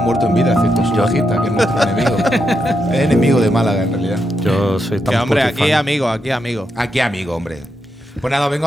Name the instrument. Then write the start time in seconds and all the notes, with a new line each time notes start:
felt piano
Already playing: A#2 F3 D#5 F5 G5 D#6
0.16 F5
0.29 F3
0.36 D#5
0.56 A#2 D#6
0.75 G5
0.98 F5
1.10 F3
1.17 D#5
1.37 D#6
1.57 G5
1.76 F5
1.98 D#5
2.19 F5
2.40 G5
2.63 F5
2.81 F3
2.87 D#5
3.11 A#2 F3 C#4 F4 G#4 A#4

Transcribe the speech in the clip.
muertos en vida, excepto su bajista, que es nuestro enemigo. Es enemigo de Málaga, en realidad. Yo soy tan Que hombre, aquí fan. amigo, aquí amigo. Aquí, amigo, hombre. Pues nada, vengo